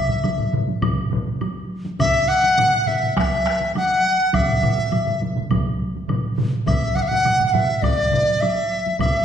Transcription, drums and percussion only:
0.09 taiko low-mid, taiko mid, taiko high
0.24 taiko low-mid, taiko mid, taiko high, high woodblock
0.38 taiko low-mid, taiko mid
0.53 taiko low-mid, taiko mid, taiko high
0.68 taiko high
0.82 taiko, taiko low-mid, taiko mid, taiko high, high woodblock
1.11 taiko low-mid, taiko mid
1.27 taiko high
1.41 taiko high, high woodblock
1.85 taiko high
1.99 taiko, taiko low-mid, taiko mid, taiko high, high woodblock
2.29 high woodblock
2.43 taiko high
2.58 taiko low-mid, taiko mid, taiko high, high woodblock
2.87 taiko low-mid, taiko mid, taiko high
3.02 taiko low-mid, taiko mid
3.17 taiko rim, taiko, taiko high, high woodblock
3.46 taiko rim
3.61 taiko high
3.75 taiko high, high woodblock
4.33 taiko, taiko low-mid, taiko mid, taiko high, high woodblock
4.48 taiko low-mid, taiko mid
4.63 taiko low-mid, taiko mid, high woodblock
4.78 taiko high
4.92 taiko low-mid, taiko mid, taiko high, high woodblock
5.07 taiko low-mid, taiko mid
5.21 taiko low-mid, taiko mid, taiko high
5.36 taiko low-mid, taiko mid, taiko high
5.51 taiko, taiko low-mid, taiko mid, taiko high, high woodblock
5.95 taiko high
6.09 taiko low-mid, taiko mid, taiko high, high woodblock
6.38 taiko low-mid, taiko mid
6.53 taiko high
6.67 taiko, taiko low-mid, taiko mid, taiko high, high woodblock
6.95 taiko low-mid, taiko mid, high woodblock
7.11 taiko low-mid, taiko mid, taiko high
7.25 taiko low-mid, taiko mid, taiko high, high woodblock
7.39 taiko low-mid, taiko mid
7.54 taiko low-mid, taiko mid, taiko high
7.69 taiko high
7.82 taiko, taiko low-mid, taiko mid, taiko high, high woodblock
8.12 taiko low-mid, taiko mid
8.28 taiko high
8.42 taiko high, high woodblock
8.86 taiko high
8.99 taiko, taiko low-mid, taiko mid, taiko high, high woodblock

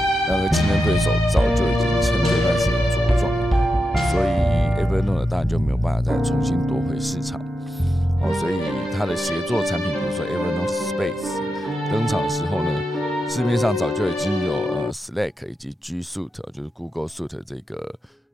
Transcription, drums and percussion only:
0.30 floor tom
0.52 snare
1.37 kick, floor tom
2.02 floor tom
2.23 snare
2.66 floor tom
3.09 kick, floor tom
3.51 kick
3.73 floor tom
3.95 snare
4.37 mid tom
4.59 floor tom

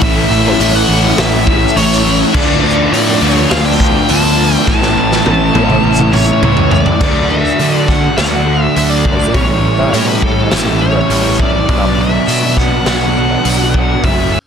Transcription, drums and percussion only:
0.01 kick, open hi-hat
0.60 open hi-hat
1.18 snare, open hi-hat
1.47 kick
1.77 open hi-hat
2.34 kick, crash
2.93 open hi-hat
3.51 snare, open hi-hat
3.80 kick
4.09 open hi-hat
4.67 kick, snare
4.83 snare
5.12 snare
5.26 high tom
5.55 high tom
5.70 mid tom
5.99 mid tom
6.13 mid tom
6.43 mid tom
6.57 floor tom
6.71 floor tom
6.86 floor tom
7.01 kick, crash
7.59 open hi-hat
7.88 kick, snare
8.18 snare, open hi-hat
8.76 open hi-hat
9.05 kick
9.34 kick, open hi-hat
9.93 open hi-hat
10.22 kick
10.51 snare, open hi-hat
11.10 open hi-hat
11.39 kick
11.69 kick, open hi-hat
12.28 open hi-hat
12.57 kick, snare
12.86 snare, open hi-hat
13.45 open hi-hat
13.74 kick
14.04 kick, open hi-hat

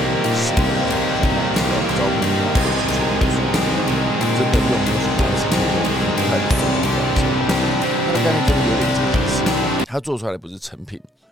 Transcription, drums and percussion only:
0.24 ride
0.57 kick, ride
0.90 ride
1.23 kick, ride
1.56 snare, ride
1.89 ride
2.22 ride
2.55 kick, crash
2.88 ride
3.21 kick, ride
3.54 snare, ride
3.88 ride
4.21 ride
4.54 kick, ride
4.86 ride
5.19 kick, ride
5.52 snare, ride
5.85 ride
6.18 ride
6.50 kick, crash
6.83 ride
7.16 kick, ride
7.49 snare, ride
7.81 ride
8.15 ride
8.48 kick, ride
8.81 ride
9.14 kick, ride
9.46 snare, ride
9.79 ride

